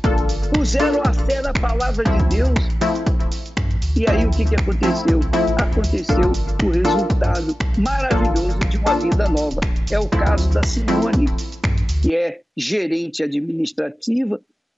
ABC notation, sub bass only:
X:1
M:4/4
L:1/16
Q:"Swing 16ths" 1/4=119
K:Gm
V:1 name="Sub bass" clef=bass
G,,,4 z4 z F,,, z D,,,2 z G,,, z | D,,4 z4 z D,,, z2 G,, z D,, z | D,,4 z4 z C,, z A,,, D,,, D,, D,, z | G,,,4 z4 z G,, z2 C,, z G,,, z |
G,,,4 z4 z F,,, z D,,,2 z G,,, z | D,,4 z4 z D,,, z2 G,, z D,, z |]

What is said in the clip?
puseram a fé na palavra de Deus. E aí o que, que aconteceu? Aconteceu o resultado maravilhoso de uma vida nova. É o caso da Simone, que é gerente administrativa.